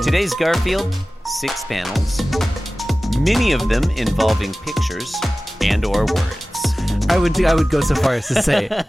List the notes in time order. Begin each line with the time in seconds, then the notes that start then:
0.08 D#6, kick, closed hi-hat
0.21 snare, closed hi-hat
0.31 C6, cross-stick, closed hi-hat, open hi-hat
0.45 closed hi-hat
0.55 F#1, kick, snare, clap, closed hi-hat
0.69 cross-stick, snare, closed hi-hat
0.78 F#2, closed hi-hat, open hi-hat
0.92 snare, closed hi-hat
1.25 A#5
1.49 clap
1.86 clap
1.96 F1 G#3 F4 D#5, kick, closed hi-hat, crash, impact, shaker
2.09 closed hi-hat, shaker
2.19 F#1, cross-stick, closed hi-hat, open hi-hat
2.33 F2, shaker
2.42 kick, snare, clap, closed hi-hat, shaker
2.56 cross-stick, snare, closed hi-hat, shaker
2.65 closed hi-hat, open hi-hat
2.79 A#5, snare, closed hi-hat, shaker
2.89 kick, closed hi-hat, shaker
3.03 G#1, closed hi-hat, shaker
3.12 closed hi-hat, open hi-hat
3.26 closed hi-hat, shaker
3.36 F1 C6, kick, snare, clap, closed hi-hat, shaker
3.50 closed hi-hat, shaker
3.60 F1, closed hi-hat, open hi-hat
3.73 cross-stick, closed hi-hat, shaker
3.82 kick, closed hi-hat, shaker
3.97 snare, closed hi-hat, shaker
4.06 F#1, cross-stick, closed hi-hat, open hi-hat
4.20 F2 C6, closed hi-hat, shaker
4.29 C6, kick, snare, clap, closed hi-hat, shaker
4.43 cross-stick, snare, closed hi-hat, shaker
4.53 closed hi-hat, open hi-hat
4.67 C6, snare, closed hi-hat, shaker
4.76 C6, kick, closed hi-hat, shaker
4.91 closed hi-hat, shaker
5.00 snare, closed hi-hat, open hi-hat
5.14 G#5, snare, closed hi-hat, shaker
5.23 kick, snare, clap, closed hi-hat, shaker
5.37 closed hi-hat, shaker
5.47 snare, closed hi-hat, open hi-hat
5.61 F1, cross-stick, closed hi-hat, shaker
5.71 F1, kick, closed hi-hat, shaker
5.84 closed hi-hat, shaker
5.94 F#1, cross-stick, closed hi-hat, open hi-hat
6.08 F2, shaker
6.17 kick, snare, clap, closed hi-hat, shaker
6.31 cross-stick, snare, closed hi-hat, shaker
6.41 closed hi-hat, open hi-hat
6.54 A#5, snare, closed hi-hat, shaker
6.64 kick, closed hi-hat, shaker
6.78 G#1, closed hi-hat, shaker
6.88 closed hi-hat, open hi-hat
7.02 closed hi-hat, shaker
7.11 F1 C6, kick, snare, clap, closed hi-hat, shaker
7.25 closed hi-hat, shaker
7.35 F1, closed hi-hat, open hi-hat
7.48 D#6, cross-stick, closed hi-hat, shaker
7.58 D#6, kick, closed hi-hat, shaker
7.72 snare, closed hi-hat, shaker
7.81 F#1 C6, cross-stick, closed hi-hat, open hi-hat
7.95 F2, closed hi-hat, shaker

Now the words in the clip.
Today's Garfield, six panels, many of them involving pictures and or words. I would I would go so far as to say